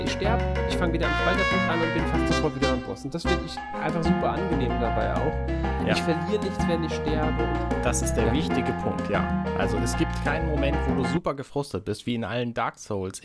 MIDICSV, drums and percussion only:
0, 0, Header, 1, 2, 480
1, 0, Start_track
1, 0, Key_signature, -4, "minor"
1, 0, Tempo, 317965
1, 1549, Time_signature, 4, 2, 24, 8
1, 16864, End_track
2, 0, Start_track
2, 0, Title_t, "Drums"
2, 100, Note_on_c, 9, 63, 91
2, 108, Note_on_c, 9, 65, 90
2, 108, Note_on_c, 9, 66, 53
2, 251, Note_off_c, 9, 63, 0
2, 259, Note_off_c, 9, 65, 0
2, 259, Note_off_c, 9, 66, 0
2, 345, Note_on_c, 9, 63, 35
2, 496, Note_off_c, 9, 63, 0
2, 589, Note_on_c, 9, 63, 35
2, 598, Note_on_c, 9, 65, 70
2, 740, Note_off_c, 9, 63, 0
2, 749, Note_off_c, 9, 65, 0
2, 832, Note_on_c, 9, 63, 34
2, 836, Note_on_c, 9, 65, 88
2, 983, Note_off_c, 9, 63, 0
2, 987, Note_off_c, 9, 65, 0
2, 1070, Note_on_c, 9, 63, 83
2, 1076, Note_on_c, 9, 65, 68
2, 1076, Note_on_c, 9, 66, 79
2, 1221, Note_off_c, 9, 63, 0
2, 1227, Note_off_c, 9, 65, 0
2, 1227, Note_off_c, 9, 66, 0
2, 1311, Note_on_c, 9, 63, 78
2, 1462, Note_off_c, 9, 63, 0
2, 1553, Note_on_c, 9, 65, 101
2, 1555, Note_on_c, 9, 63, 37
2, 1704, Note_off_c, 9, 65, 0
2, 1706, Note_off_c, 9, 63, 0
2, 1792, Note_on_c, 9, 63, 37
2, 1794, Note_on_c, 9, 65, 74
2, 1943, Note_off_c, 9, 63, 0
2, 1945, Note_off_c, 9, 65, 0
2, 2029, Note_on_c, 9, 63, 93
2, 2034, Note_on_c, 9, 65, 67
2, 2034, Note_on_c, 9, 66, 56
2, 2180, Note_off_c, 9, 63, 0
2, 2185, Note_off_c, 9, 65, 0
2, 2185, Note_off_c, 9, 66, 0
2, 2279, Note_on_c, 9, 65, 99
2, 2283, Note_on_c, 9, 63, 36
2, 2283, Note_on_c, 9, 64, 86
2, 2430, Note_off_c, 9, 65, 0
2, 2434, Note_off_c, 9, 63, 0
2, 2434, Note_off_c, 9, 64, 0
2, 2515, Note_on_c, 9, 63, 34
2, 2666, Note_off_c, 9, 63, 0
2, 2758, Note_on_c, 9, 65, 73
2, 2760, Note_on_c, 9, 63, 38
2, 2909, Note_off_c, 9, 65, 0
2, 2911, Note_off_c, 9, 63, 0
2, 2992, Note_on_c, 9, 63, 81
2, 3003, Note_on_c, 9, 65, 88
2, 3003, Note_on_c, 9, 66, 86
2, 3143, Note_off_c, 9, 63, 0
2, 3154, Note_off_c, 9, 65, 0
2, 3154, Note_off_c, 9, 66, 0
2, 3229, Note_on_c, 9, 63, 97
2, 3240, Note_on_c, 9, 65, 77
2, 3380, Note_off_c, 9, 63, 0
2, 3391, Note_off_c, 9, 65, 0
2, 3465, Note_on_c, 9, 63, 99
2, 3482, Note_on_c, 9, 65, 100
2, 3616, Note_off_c, 9, 63, 0
2, 3633, Note_off_c, 9, 65, 0
2, 3947, Note_on_c, 9, 63, 101
2, 3954, Note_on_c, 9, 65, 101
2, 4098, Note_off_c, 9, 63, 0
2, 4105, Note_off_c, 9, 65, 0
2, 4899, Note_on_c, 9, 63, 91
2, 4909, Note_on_c, 9, 65, 108
2, 5050, Note_off_c, 9, 63, 0
2, 5060, Note_off_c, 9, 65, 0
2, 5390, Note_on_c, 9, 68, 108
2, 5395, Note_on_c, 9, 63, 38
2, 5541, Note_off_c, 9, 68, 0
2, 5546, Note_off_c, 9, 63, 0
2, 5629, Note_on_c, 9, 63, 33
2, 5780, Note_off_c, 9, 63, 0
2, 5874, Note_on_c, 9, 63, 88
2, 5878, Note_on_c, 9, 66, 63
2, 5878, Note_on_c, 9, 68, 66
2, 6025, Note_off_c, 9, 63, 0
2, 6029, Note_off_c, 9, 66, 0
2, 6029, Note_off_c, 9, 68, 0
2, 6114, Note_on_c, 9, 63, 37
2, 6114, Note_on_c, 9, 64, 92
2, 6115, Note_on_c, 9, 68, 115
2, 6265, Note_off_c, 9, 63, 0
2, 6265, Note_off_c, 9, 64, 0
2, 6266, Note_off_c, 9, 68, 0
2, 6353, Note_on_c, 9, 63, 36
2, 6504, Note_off_c, 9, 63, 0
2, 6584, Note_on_c, 9, 63, 31
2, 6590, Note_on_c, 9, 68, 78
2, 6735, Note_off_c, 9, 63, 0
2, 6741, Note_off_c, 9, 68, 0
2, 6820, Note_on_c, 9, 63, 84
2, 6835, Note_on_c, 9, 66, 86
2, 6835, Note_on_c, 9, 68, 115
2, 6971, Note_off_c, 9, 63, 0
2, 6986, Note_off_c, 9, 66, 0
2, 6986, Note_off_c, 9, 68, 0
2, 7074, Note_on_c, 9, 63, 83
2, 7225, Note_off_c, 9, 63, 0
2, 7314, Note_on_c, 9, 63, 37
2, 7315, Note_on_c, 9, 68, 82
2, 7465, Note_off_c, 9, 63, 0
2, 7466, Note_off_c, 9, 68, 0
2, 7549, Note_on_c, 9, 63, 37
2, 7562, Note_on_c, 9, 68, 74
2, 7700, Note_off_c, 9, 63, 0
2, 7713, Note_off_c, 9, 68, 0
2, 7791, Note_on_c, 9, 63, 96
2, 7794, Note_on_c, 9, 66, 63
2, 7794, Note_on_c, 9, 68, 102
2, 7942, Note_off_c, 9, 63, 0
2, 7945, Note_off_c, 9, 66, 0
2, 7945, Note_off_c, 9, 68, 0
2, 8040, Note_on_c, 9, 63, 36
2, 8191, Note_off_c, 9, 63, 0
2, 8275, Note_on_c, 9, 63, 34
2, 8275, Note_on_c, 9, 68, 68
2, 8426, Note_off_c, 9, 63, 0
2, 8426, Note_off_c, 9, 68, 0
2, 8513, Note_on_c, 9, 63, 31
2, 8520, Note_on_c, 9, 68, 112
2, 8664, Note_off_c, 9, 63, 0
2, 8671, Note_off_c, 9, 68, 0
2, 8751, Note_on_c, 9, 63, 82
2, 8751, Note_on_c, 9, 66, 82
2, 8902, Note_off_c, 9, 63, 0
2, 8902, Note_off_c, 9, 66, 0
2, 8999, Note_on_c, 9, 68, 83
2, 9150, Note_off_c, 9, 68, 0
2, 9234, Note_on_c, 9, 68, 103
2, 9235, Note_on_c, 9, 63, 39
2, 9385, Note_off_c, 9, 63, 0
2, 9385, Note_off_c, 9, 68, 0
2, 9466, Note_on_c, 9, 63, 35
2, 9617, Note_off_c, 9, 63, 0
2, 9695, Note_on_c, 9, 63, 96
2, 9711, Note_on_c, 9, 66, 59
2, 9711, Note_on_c, 9, 68, 67
2, 9846, Note_off_c, 9, 63, 0
2, 9862, Note_off_c, 9, 66, 0
2, 9862, Note_off_c, 9, 68, 0
2, 9952, Note_on_c, 9, 63, 38
2, 9952, Note_on_c, 9, 64, 89
2, 9953, Note_on_c, 9, 68, 107
2, 10103, Note_off_c, 9, 63, 0
2, 10103, Note_off_c, 9, 64, 0
2, 10104, Note_off_c, 9, 68, 0
2, 10193, Note_on_c, 9, 63, 37
2, 10344, Note_off_c, 9, 63, 0
2, 10423, Note_on_c, 9, 63, 35
2, 10439, Note_on_c, 9, 68, 75
2, 10574, Note_off_c, 9, 63, 0
2, 10590, Note_off_c, 9, 68, 0
2, 10671, Note_on_c, 9, 63, 78
2, 10681, Note_on_c, 9, 66, 81
2, 10681, Note_on_c, 9, 68, 99
2, 10822, Note_off_c, 9, 63, 0
2, 10832, Note_off_c, 9, 66, 0
2, 10832, Note_off_c, 9, 68, 0
2, 10910, Note_on_c, 9, 63, 89
2, 11061, Note_off_c, 9, 63, 0
2, 11156, Note_on_c, 9, 65, 76
2, 11156, Note_on_c, 9, 68, 93
2, 11159, Note_on_c, 9, 63, 38
2, 11307, Note_off_c, 9, 65, 0
2, 11307, Note_off_c, 9, 68, 0
2, 11310, Note_off_c, 9, 63, 0
2, 11395, Note_on_c, 9, 65, 105
2, 11395, Note_on_c, 9, 68, 74
2, 11398, Note_on_c, 9, 63, 39
2, 11546, Note_off_c, 9, 65, 0
2, 11546, Note_off_c, 9, 68, 0
2, 11549, Note_off_c, 9, 63, 0
2, 11635, Note_on_c, 9, 66, 77
2, 11635, Note_on_c, 9, 68, 107
2, 11640, Note_on_c, 9, 63, 97
2, 11786, Note_off_c, 9, 66, 0
2, 11786, Note_off_c, 9, 68, 0
2, 11791, Note_off_c, 9, 63, 0
2, 11879, Note_on_c, 9, 65, 76
2, 11887, Note_on_c, 9, 63, 33
2, 12030, Note_off_c, 9, 65, 0
2, 12038, Note_off_c, 9, 63, 0
2, 12122, Note_on_c, 9, 68, 71
2, 12126, Note_on_c, 9, 63, 36
2, 12273, Note_off_c, 9, 68, 0
2, 12277, Note_off_c, 9, 63, 0
2, 12362, Note_on_c, 9, 66, 97
2, 12362, Note_on_c, 9, 68, 122
2, 12363, Note_on_c, 9, 63, 36
2, 12512, Note_off_c, 9, 66, 0
2, 12512, Note_off_c, 9, 68, 0
2, 12514, Note_off_c, 9, 63, 0
2, 12604, Note_on_c, 9, 63, 75
2, 12610, Note_on_c, 9, 66, 80
2, 12755, Note_off_c, 9, 63, 0
2, 12761, Note_off_c, 9, 66, 0
2, 12843, Note_on_c, 9, 63, 76
2, 12845, Note_on_c, 9, 66, 92
2, 12845, Note_on_c, 9, 68, 91
2, 12994, Note_off_c, 9, 63, 0
2, 12996, Note_off_c, 9, 66, 0
2, 12996, Note_off_c, 9, 68, 0
2, 13084, Note_on_c, 9, 68, 106
2, 13085, Note_on_c, 9, 63, 39
2, 13235, Note_off_c, 9, 68, 0
2, 13236, Note_off_c, 9, 63, 0
2, 13326, Note_on_c, 9, 63, 34
2, 13477, Note_off_c, 9, 63, 0
2, 13562, Note_on_c, 9, 66, 61
2, 13562, Note_on_c, 9, 68, 68
2, 13566, Note_on_c, 9, 63, 84
2, 13713, Note_off_c, 9, 66, 0
2, 13713, Note_off_c, 9, 68, 0
2, 13717, Note_off_c, 9, 63, 0
2, 13801, Note_on_c, 9, 68, 104
2, 13811, Note_on_c, 9, 63, 34
2, 13811, Note_on_c, 9, 64, 79
2, 13952, Note_off_c, 9, 68, 0
2, 13962, Note_off_c, 9, 63, 0
2, 13962, Note_off_c, 9, 64, 0
2, 14034, Note_on_c, 9, 63, 32
2, 14034, Note_on_c, 9, 64, 72
2, 14185, Note_off_c, 9, 63, 0
2, 14185, Note_off_c, 9, 64, 0
2, 14281, Note_on_c, 9, 63, 34
2, 14294, Note_on_c, 9, 68, 74
2, 14432, Note_off_c, 9, 63, 0
2, 14445, Note_off_c, 9, 68, 0
2, 14517, Note_on_c, 9, 63, 75
2, 14532, Note_on_c, 9, 66, 84
2, 14532, Note_on_c, 9, 68, 110
2, 14668, Note_off_c, 9, 63, 0
2, 14683, Note_off_c, 9, 66, 0
2, 14683, Note_off_c, 9, 68, 0
2, 14765, Note_on_c, 9, 63, 88
2, 14916, Note_off_c, 9, 63, 0
2, 14999, Note_on_c, 9, 63, 38
2, 15007, Note_on_c, 9, 68, 90
2, 15150, Note_off_c, 9, 63, 0
2, 15158, Note_off_c, 9, 68, 0
2, 15245, Note_on_c, 9, 68, 68
2, 15253, Note_on_c, 9, 63, 38
2, 15396, Note_off_c, 9, 68, 0
2, 15404, Note_off_c, 9, 63, 0
2, 15479, Note_on_c, 9, 63, 91
2, 15488, Note_on_c, 9, 66, 60
2, 15488, Note_on_c, 9, 68, 117
2, 15630, Note_off_c, 9, 63, 0
2, 15639, Note_off_c, 9, 66, 0
2, 15639, Note_off_c, 9, 68, 0
2, 15727, Note_on_c, 9, 63, 35
2, 15878, Note_off_c, 9, 63, 0
2, 15963, Note_on_c, 9, 68, 65
2, 15964, Note_on_c, 9, 63, 37
2, 16114, Note_off_c, 9, 68, 0
2, 16115, Note_off_c, 9, 63, 0
2, 16202, Note_on_c, 9, 68, 113
2, 16213, Note_on_c, 9, 63, 38
2, 16353, Note_off_c, 9, 68, 0
2, 16364, Note_off_c, 9, 63, 0
2, 16434, Note_on_c, 9, 63, 82
2, 16443, Note_on_c, 9, 66, 91
2, 16585, Note_off_c, 9, 63, 0
2, 16594, Note_off_c, 9, 66, 0
2, 16674, Note_on_c, 9, 68, 94
2, 16675, Note_on_c, 9, 63, 76
2, 16825, Note_off_c, 9, 68, 0
2, 16826, Note_off_c, 9, 63, 0
2, 16864, End_track
0, 0, End_of_file